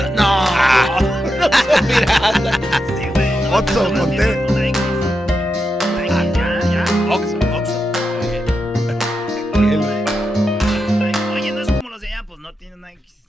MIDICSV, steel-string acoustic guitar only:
0, 0, Header, 1, 2, 480
1, 0, Start_track
1, 0, Tempo, 534283
1, 905, Time_signature, 4, 2, 24, 8
1, 10607, End_track
2, 0, Start_track
2, 0, Title_t, "Steel-string acoustic guitar"
2, 0, Program_c, 0, 25
2, 0, Note_on_c, 0, 48, 78
2, 0, Note_on_c, 0, 53, 64
2, 0, Note_on_c, 0, 58, 58
2, 0, Note_on_c, 0, 62, 58
2, 0, Note_on_c, 0, 67, 70
2, 158, Note_off_c, 0, 58, 0
2, 169, Note_on_c, 0, 58, 52
2, 401, Note_off_c, 0, 53, 0
2, 411, Note_on_c, 0, 53, 65
2, 648, Note_off_c, 0, 67, 0
2, 652, Note_on_c, 0, 67, 63
2, 881, Note_off_c, 0, 48, 0
2, 892, Note_on_c, 0, 48, 85
2, 893, Note_off_c, 0, 67, 0
2, 896, Note_on_c, 0, 67, 71
2, 1117, Note_off_c, 0, 58, 0
2, 1128, Note_on_c, 0, 58, 56
2, 1357, Note_off_c, 0, 53, 0
2, 1368, Note_on_c, 0, 53, 63
2, 1612, Note_off_c, 0, 62, 0
2, 1616, Note_on_c, 0, 62, 57
2, 1852, Note_off_c, 0, 48, 0
2, 1863, Note_on_c, 0, 48, 79
2, 2093, Note_off_c, 0, 58, 0
2, 2104, Note_on_c, 0, 58, 56
2, 2338, Note_off_c, 0, 53, 0
2, 2347, Note_on_c, 0, 53, 64
2, 2591, Note_off_c, 0, 67, 0
2, 2595, Note_on_c, 0, 67, 64
2, 2818, Note_off_c, 0, 48, 0
2, 2823, Note_off_c, 0, 67, 0
2, 2829, Note_on_c, 0, 48, 81
2, 2834, Note_on_c, 0, 67, 72
2, 2875, Note_off_c, 0, 62, 0
2, 2878, Note_off_c, 0, 58, 0
2, 2880, Note_off_c, 0, 53, 0
2, 3067, Note_on_c, 0, 62, 61
2, 3310, Note_on_c, 0, 55, 67
2, 3551, Note_on_c, 0, 60, 59
2, 3768, Note_off_c, 0, 48, 0
2, 3779, Note_on_c, 0, 48, 77
2, 4013, Note_off_c, 0, 62, 0
2, 4023, Note_on_c, 0, 62, 55
2, 4255, Note_off_c, 0, 55, 0
2, 4266, Note_on_c, 0, 55, 70
2, 4504, Note_on_c, 0, 53, 74
2, 4556, Note_off_c, 0, 48, 0
2, 4558, Note_off_c, 0, 62, 0
2, 4559, Note_off_c, 0, 55, 0
2, 4563, Note_off_c, 0, 67, 0
2, 4739, Note_off_c, 0, 53, 0
2, 4742, Note_on_c, 0, 53, 80
2, 4747, Note_on_c, 0, 72, 75
2, 4983, Note_on_c, 0, 65, 56
2, 5223, Note_on_c, 0, 56, 69
2, 5460, Note_off_c, 0, 60, 0
2, 5464, Note_on_c, 0, 63, 58
2, 5688, Note_off_c, 0, 53, 0
2, 5691, Note_on_c, 0, 53, 82
2, 5931, Note_off_c, 0, 65, 0
2, 5934, Note_on_c, 0, 65, 57
2, 6170, Note_off_c, 0, 56, 0
2, 6181, Note_on_c, 0, 56, 70
2, 6415, Note_off_c, 0, 63, 0
2, 6418, Note_on_c, 0, 63, 53
2, 6658, Note_on_c, 0, 46, 86
2, 6659, Note_off_c, 0, 72, 0
2, 6663, Note_on_c, 0, 70, 74
2, 6716, Note_off_c, 0, 56, 0
2, 6891, Note_off_c, 0, 65, 0
2, 6895, Note_on_c, 0, 65, 57
2, 6922, Note_off_c, 0, 63, 0
2, 7129, Note_on_c, 0, 58, 61
2, 7368, Note_on_c, 0, 63, 59
2, 7395, Note_off_c, 0, 53, 0
2, 7593, Note_off_c, 0, 46, 0
2, 7604, Note_on_c, 0, 46, 75
2, 7849, Note_off_c, 0, 65, 0
2, 7853, Note_on_c, 0, 65, 54
2, 8078, Note_off_c, 0, 58, 0
2, 8089, Note_on_c, 0, 58, 66
2, 8331, Note_off_c, 0, 63, 0
2, 8334, Note_on_c, 0, 63, 57
2, 8563, Note_off_c, 0, 58, 0
2, 8567, Note_on_c, 0, 56, 84
2, 8571, Note_off_c, 0, 70, 0
2, 8574, Note_on_c, 0, 72, 68
2, 8626, Note_off_c, 0, 46, 0
2, 8798, Note_off_c, 0, 65, 0
2, 8801, Note_on_c, 0, 65, 59
2, 8828, Note_off_c, 0, 63, 0
2, 9051, Note_on_c, 0, 63, 60
2, 9288, Note_off_c, 0, 63, 0
2, 9292, Note_on_c, 0, 63, 58
2, 9519, Note_off_c, 0, 56, 0
2, 9530, Note_on_c, 0, 56, 80
2, 9759, Note_off_c, 0, 65, 0
2, 9770, Note_on_c, 0, 65, 56
2, 10012, Note_off_c, 0, 63, 0
2, 10016, Note_on_c, 0, 63, 64
2, 10252, Note_off_c, 0, 63, 0
2, 10256, Note_on_c, 0, 63, 56
2, 10497, Note_on_c, 0, 48, 81
2, 10548, Note_off_c, 0, 56, 0
2, 10548, Note_off_c, 0, 65, 0
2, 10607, Note_off_c, 0, 48, 0
2, 10607, Note_off_c, 0, 63, 0
2, 10607, Note_off_c, 0, 72, 0
2, 10607, End_track
0, 0, End_of_file